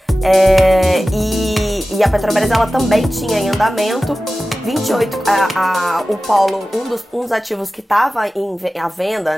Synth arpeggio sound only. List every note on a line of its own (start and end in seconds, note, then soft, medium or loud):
0.09 0.19 E4 loud
0.21 0.27 B4 medium
0.34 0.45 B4 medium
0.46 0.52 E4 medium
0.58 0.68 B3 medium
0.71 0.76 G4 loud
0.83 0.93 E4 medium
0.95 1.05 G4 loud
1.07 1.17 B4 medium
1.32 1.38 G4 medium
1.56 1.66 E4 loud
1.69 1.75 B4 medium
1.81 1.93 B4 medium
1.94 1.99 E4 medium
2.06 2.16 B3 medium
2.18 2.24 G4 loud
2.30 2.40 E4 medium
2.43 2.52 G4 loud
2.55 2.65 B4 medium
2.79 2.85 G4 medium
3.04 3.14 E4 loud
3.17 3.22 B4 medium
3.29 3.40 B4 medium
3.41 3.47 E4 medium
3.53 3.63 B3 medium
3.66 3.71 G4 loud
3.78 3.88 E4 medium
3.90 4.00 G4 loud
4.02 4.12 F#5 medium
4.27 4.33 C5 medium
4.52 4.62 A4 loud
4.64 4.70 E5 medium
4.76 4.88 E5 medium
4.89 4.94 A4 medium
5.01 5.11 E4 medium
5.13 5.19 C5 loud
5.25 5.35 A4 medium
5.38 5.47 C5 loud
5.50 5.60 F#5 medium
5.74 5.80 C5 medium
5.99 6.09 F#4 loud
6.12 6.17 C5 medium
6.24 6.36 C5 medium
6.36 6.42 F#4 medium
6.48 6.58 C4 medium
6.61 6.67 A4 loud
6.73 6.83 F#4 medium
6.85 6.95 A4 loud
6.97 7.07 D#5 medium
7.22 7.34 C5 medium
7.47 7.58 F#5 medium
7.59 7.65 A4 medium
7.71 7.81 C5 loud
7.84 7.93 F#4 loud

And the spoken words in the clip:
É, e, e, a Petrobras ela também tinha em andamento 28 a, a, o polo um dos, um dos ativos que estava em à venda,